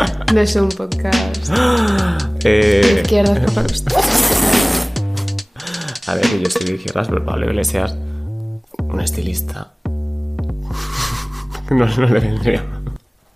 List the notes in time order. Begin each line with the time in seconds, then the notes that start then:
0.07 G1, closed hi-hat
0.28 D2, closed hi-hat
0.49 closed hi-hat
0.71 closed hi-hat
0.92 D2, closed hi-hat
1.13 snare, clap, closed hi-hat
1.34 closed hi-hat
1.56 D2, closed hi-hat
1.77 closed hi-hat
1.88 closed hi-hat
1.98 D2, closed hi-hat
2.19 closed hi-hat
2.41 closed hi-hat
2.62 D2, open hi-hat
2.83 snare, clap, closed hi-hat
3.05 D2, closed hi-hat
3.26 D2, closed hi-hat
3.47 A2, open hi-hat
3.68 G1, closed hi-hat
3.90 closed hi-hat
4.11 closed hi-hat
4.32 G1, closed hi-hat
4.54 snare, clap, closed hi-hat
4.64 A#1
4.75 closed hi-hat
4.96 G2, closed hi-hat
5.17 closed hi-hat
5.28 closed hi-hat
5.39 closed hi-hat
5.60 closed hi-hat
5.67 closed hi-hat
5.74 closed hi-hat
5.81 closed hi-hat
5.88 closed hi-hat
5.95 closed hi-hat
6.02 open hi-hat
6.24 snare, clap, closed hi-hat
6.45 cross-stick, closed hi-hat
6.50 closed hi-hat
6.56 cross-stick, closed hi-hat
6.61 closed hi-hat
6.66 closed hi-hat
6.88 closed hi-hat
7.09 D2
7.30 D2
8.26 A2
8.79 D2
9.00 D2
9.85 D2
10.39 D2
10.49 G1
10.71 G1
12.19 G1
12.41 G1